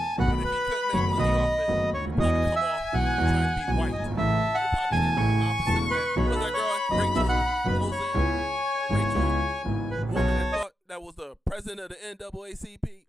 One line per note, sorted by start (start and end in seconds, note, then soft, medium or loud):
0.00 0.16 G#5 medium
0.00 0.21 A5 medium
0.18 0.39 B1 medium
0.18 0.40 B1 medium
0.18 0.40 B2 medium
0.18 0.39 D#3 medium
0.18 0.39 A3 medium
0.18 0.40 B3 soft
0.18 0.40 F#4 medium
0.18 0.31 F#5 medium
0.18 1.94 B5 medium
0.44 0.90 B4 medium
0.93 1.15 F#1 soft
0.93 1.14 F#2 soft
0.93 1.14 D#3 soft
0.93 1.14 A3 soft
0.93 1.15 B3 soft
0.93 1.15 F#4 soft
0.93 1.05 C#5 medium
1.17 1.39 B1 medium
1.17 1.40 B1 medium
1.17 1.39 B2 medium
1.17 1.39 D#3 medium
1.17 1.39 A3 medium
1.17 1.39 B3 medium
1.17 1.39 F#4 medium
1.17 1.90 D#5 medium
1.68 1.89 F#1 soft
1.68 1.90 F#1 soft
1.68 1.89 F#2 soft
1.68 1.89 D#3 soft
1.68 1.89 A3 soft
1.68 1.89 B3 soft
1.68 1.89 F#4 soft
1.94 2.19 D2 soft
1.94 2.05 C#5 medium
2.00 2.06 C#2 soft
2.05 2.12 D2 soft
2.12 2.18 D#2 medium
2.18 2.39 E2 medium
2.18 2.40 E2 medium
2.18 2.39 E3 medium
2.18 2.39 G#3 medium
2.18 2.39 B3 soft
2.18 2.39 F#4 medium
2.18 2.54 D#5 medium
2.18 4.14 G#5 medium
2.56 2.94 E5 medium
2.93 3.14 B1 soft
2.93 3.14 B2 soft
2.93 3.14 E3 soft
2.93 3.14 G#3 soft
2.93 3.14 B3 soft
2.93 3.14 F#4 soft
2.93 3.70 F#5 medium
3.18 3.39 E2 medium
3.18 3.39 E3 medium
3.18 3.39 G#3 medium
3.18 3.39 B3 soft
3.18 3.39 F#4 medium
3.67 3.89 B1 soft
3.67 3.89 B1 medium
3.67 3.89 B2 soft
3.67 3.89 E3 soft
3.67 3.89 G#3 soft
3.67 3.89 B3 soft
3.67 3.89 F#4 soft
3.67 3.79 G#5 medium
3.92 4.18 G1 soft
3.92 4.04 D#5 medium
3.99 4.05 F#1 soft
4.05 4.11 G1 medium
4.11 4.17 G#1 medium
4.17 4.38 A1 medium
4.17 4.39 A1 medium
4.17 4.38 A2 medium
4.17 4.38 C#3 medium
4.17 4.38 E3 medium
4.17 4.38 A3 medium
4.17 4.38 E4 medium
4.17 4.56 E5 medium
4.17 5.19 A5 medium
4.54 4.89 F#5 medium
4.92 5.13 E1 soft
4.92 5.13 E1 medium
4.92 5.13 E2 soft
4.92 5.13 C#3 soft
4.92 5.13 E3 soft
4.92 5.13 A3 soft
4.92 5.13 E4 soft
4.92 5.69 G#5 medium
5.17 5.38 A1 medium
5.17 5.38 A2 medium
5.17 5.38 C#3 medium
5.17 5.38 E3 medium
5.17 5.38 A3 medium
5.17 5.38 E4 medium
5.17 6.19 C#6 loud
5.67 5.88 E1 medium
5.67 5.88 E1 soft
5.67 5.88 E2 medium
5.67 5.88 C#3 soft
5.67 5.88 E3 soft
5.67 5.88 A3 soft
5.67 5.88 E4 soft
5.67 5.78 A5 medium
5.91 6.15 B4 medium
6.16 6.37 B1 medium
6.16 6.37 B2 medium
6.16 6.37 C#3 medium
6.16 6.37 F#3 medium
6.16 6.37 B3 medium
6.16 6.37 D#4 medium
6.16 6.27 C#5 medium
6.16 8.15 B5 loud
6.26 6.35 B4 medium
6.35 6.44 A4 medium
6.44 6.53 B4 medium
6.54 6.88 C#5 medium
6.91 7.12 F#1 medium
6.91 7.12 F#1 soft
6.91 7.12 F#2 soft
6.91 7.12 C#3 soft
6.91 7.12 F#3 soft
6.91 7.12 B3 soft
6.91 7.12 D#4 soft
6.91 7.02 D#5 medium
7.15 7.36 B1 medium
7.15 7.37 B1 medium
7.15 7.36 B2 medium
7.15 7.36 C#3 medium
7.15 7.37 F#3 medium
7.15 7.37 B3 medium
7.15 7.37 D#4 medium
7.15 7.22 E5 medium
7.29 7.67 F#5 medium
7.65 7.86 F#1 medium
7.65 7.87 F#1 soft
7.65 7.87 F#2 soft
7.65 7.86 C#3 soft
7.65 7.87 F#3 soft
7.65 7.87 B3 soft
7.65 7.87 D#4 soft
7.65 7.77 B4 medium
7.92 9.62 C#5 medium
8.14 8.36 C#2 medium
8.14 8.36 C#3 medium
8.14 8.36 G#3 medium
8.14 8.36 B3 soft
8.14 8.36 E4 medium
8.14 9.11 G#5 medium
8.90 9.11 G#1 soft
8.90 9.11 G#2 soft
8.90 9.11 C#3 soft
8.90 9.11 G#3 soft
8.90 9.11 B3 soft
8.90 9.11 E4 soft
9.15 9.36 C#2 medium
9.15 9.37 C#2 medium
9.15 9.36 C#3 medium
9.15 9.36 G#3 medium
9.15 9.36 B3 medium
9.15 9.36 E4 medium
9.15 9.87 G#5 medium
9.65 9.86 G#1 soft
9.65 9.87 G#1 soft
9.65 9.87 G#2 soft
9.65 9.86 C#3 soft
9.65 9.86 G#3 soft
9.65 9.86 B3 soft
9.65 9.87 E4 soft
9.91 10.15 A1 soft
9.91 10.02 B4 medium
9.97 10.03 G#1 soft
10.03 10.09 A1 medium
10.09 10.15 A#1 medium
10.15 10.36 B1 medium
10.15 10.37 B1 medium
10.15 10.37 B2 medium
10.15 10.37 C#3 medium
10.15 10.37 F#3 medium
10.15 10.36 B3 medium
10.15 10.37 B3 soft
10.15 10.36 C#4 medium
10.15 10.37 F#4 medium
10.15 10.54 C#5 medium
10.15 10.63 A5 medium
10.53 10.63 D#5 medium